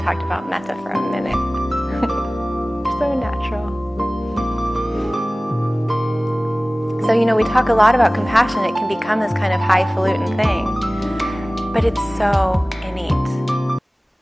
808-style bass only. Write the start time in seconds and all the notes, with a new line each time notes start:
Already playing: E2
1.33 C2
3.23 C2
4.37 A#1
5.51 A#2
7.41 G1
7.99 G2
8.27 G1
9.31 G2
10.44 A1
11.79 A1
12.33 A1
12.93 B1
13.10 C3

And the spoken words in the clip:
talked about metta for a minute. so natural. So, you know, we talk a lot about compassion. It can become this kind of highfalutin thing, but it's so innate.